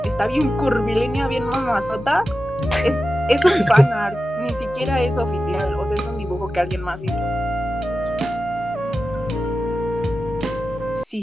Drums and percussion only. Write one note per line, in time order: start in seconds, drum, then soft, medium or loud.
0.04 kick medium
0.04 closed hi-hat medium
0.41 closed hi-hat medium
1.15 kick medium
1.15 closed hi-hat medium
1.52 cross-stick loud
1.52 closed hi-hat medium
2.26 kick medium
2.26 closed hi-hat medium
2.63 kick medium
2.63 closed hi-hat medium
3.38 closed hi-hat medium
3.74 cross-stick medium
3.74 closed hi-hat medium
4.49 kick medium
4.49 closed hi-hat medium
4.85 closed hi-hat medium
5.59 kick medium
5.59 closed hi-hat soft
5.97 cross-stick loud
5.97 closed hi-hat medium
6.71 kick medium
6.71 closed hi-hat medium
7.08 kick loud
7.08 closed hi-hat medium
7.82 closed hi-hat medium
8.19 snare medium
8.19 closed hi-hat medium
8.93 kick medium
8.93 closed hi-hat medium
9.30 closed hi-hat medium
10.04 kick medium
10.04 closed hi-hat medium
10.41 snare loud
10.41 closed hi-hat medium